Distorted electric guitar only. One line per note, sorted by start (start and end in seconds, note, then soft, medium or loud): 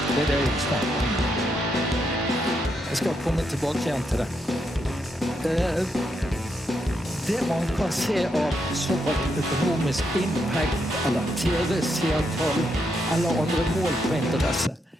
0.09 0.26 G2 medium
0.09 0.26 D3 medium
0.09 0.27 G3 medium
0.09 0.27 B3 medium
0.09 0.27 D4 medium
0.27 0.45 G2 medium
0.27 0.45 D3 medium
0.27 0.46 G3 medium
0.27 0.46 B3 medium
0.27 0.46 D4 medium
0.46 0.80 G2 loud
0.46 0.81 D3 loud
0.46 0.81 G3 medium
0.46 0.81 B3 loud
0.46 0.82 D4 loud
0.81 0.99 G2 medium
0.81 0.99 D3 loud
0.81 1.00 G3 medium
0.81 1.00 B3 loud
0.81 1.00 D4 medium
1.00 1.18 G2 medium
1.00 1.18 D3 medium
1.00 1.18 G3 medium
1.00 1.18 B3 medium
1.00 1.18 D4 loud
1.19 1.54 A2 loud
1.19 1.55 E3 loud
1.19 1.55 A3 loud
1.19 1.55 C#4 loud
1.19 1.55 E4 loud
1.56 1.72 A2 medium
1.56 1.72 E3 medium
1.56 1.73 A3 medium
1.56 1.73 C#4 medium
1.56 1.73 E4 medium
1.73 1.91 A2 loud
1.73 1.90 E3 medium
1.73 1.91 A3 medium
1.73 1.91 C#4 medium
1.73 1.92 E4 loud
1.92 2.27 A2 loud
1.92 2.27 E3 loud
1.92 2.27 A3 loud
1.92 2.28 C#4 loud
1.92 2.28 E4 loud
2.28 2.45 A2 medium
2.28 2.45 E3 medium
2.28 2.46 A3 loud
2.28 2.46 C#4 medium
2.28 2.46 E4 loud
2.46 2.64 A2 medium
2.46 2.64 E3 medium
2.46 2.64 A3 medium
2.46 2.64 C#4 medium
2.46 2.64 E4 medium
8.52 8.68 F#2 medium
8.52 8.69 C#3 medium
8.52 8.69 F#3 loud
8.70 8.87 F#2 medium
8.70 8.87 C#3 medium
8.89 9.05 F#2 medium
8.89 9.05 C#3 medium
9.06 9.23 F#2 medium
9.06 9.23 C#3 medium
9.06 9.24 F#3 medium
9.24 9.41 F#2 medium
9.24 9.41 C#3 medium
9.42 9.59 F#2 medium
9.42 9.60 C#3 medium
9.42 9.61 F#3 medium
9.61 9.78 F#2 medium
9.61 9.78 C#3 medium
9.80 9.97 F#2 medium
9.80 9.97 C#3 medium
9.98 10.16 E3 medium
9.98 10.16 G#3 loud
9.98 10.16 B3 loud
10.17 10.34 E3 medium
10.17 10.34 G#3 medium
10.35 10.52 E3 medium
10.35 10.52 G#3 medium
10.53 10.71 E3 medium
10.53 10.71 G#3 medium
10.53 10.71 B3 loud
10.73 10.89 E3 medium
10.73 10.89 G#3 medium
10.90 11.08 E3 medium
10.90 11.08 G#3 medium
10.90 11.08 B3 medium
11.09 11.26 E3 medium
11.09 11.26 G#3 medium
11.27 11.44 E3 medium
11.27 11.44 G#3 medium
11.45 11.62 B2 medium
11.45 11.63 D#3 medium
11.45 11.63 F#3 loud
11.64 11.80 B2 medium
11.64 11.81 D#3 medium
11.82 11.99 B2 medium
11.82 11.99 D#3 medium
12.01 12.18 B2 medium
12.01 12.18 D#3 loud
12.01 12.19 F#3 loud
12.19 12.36 B2 medium
12.19 12.36 D#3 medium
12.37 12.54 B2 medium
12.37 12.54 D#3 medium
12.37 12.55 F#3 loud
12.55 12.72 B2 medium
12.55 12.72 D#3 medium
12.74 12.91 A2 medium
12.74 12.92 E3 medium
12.74 12.92 A3 medium
12.92 13.10 A2 medium
12.92 13.10 E3 loud
12.92 13.11 A3 loud
13.11 13.28 A2 medium
13.11 13.28 E3 medium
13.30 13.46 A2 medium
13.30 13.46 E3 medium
13.48 13.66 A2 medium
13.48 13.66 E3 medium
13.48 13.66 A3 loud
13.67 13.83 A2 medium
13.67 13.83 E3 medium
13.84 14.02 A2 medium
13.84 14.02 E3 medium
13.84 14.02 A3 loud
14.03 14.20 A2 medium
14.03 14.20 E3 medium
14.22 14.38 A2 medium
14.22 14.38 E3 medium